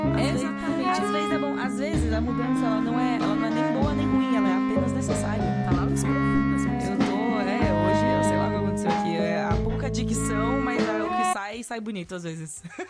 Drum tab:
RD |------|x-x-xx|x-x-xx|------|
HH |------|------|------|x-x-x-|
SD |------|----r-|----r-|----o-|
BD |------|o-----|o-----|o-----|

RD |------|------|
HH |x-x-x-|x-x-x-|
SD |----o-|----o-|
BD |o-----|o-----|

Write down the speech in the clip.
Às vezes- Exatamente. às vezes é bom. Às vezes a mudança ela não é, ela não é nem boa nem ruim, ela é apenas necessária. Palavras profundas, Priscila. Eu tô, é, hoje eu sei lá o que aconteceu aqui. É a pouca dicção, mas a- o que sai, sai bonito às vezes.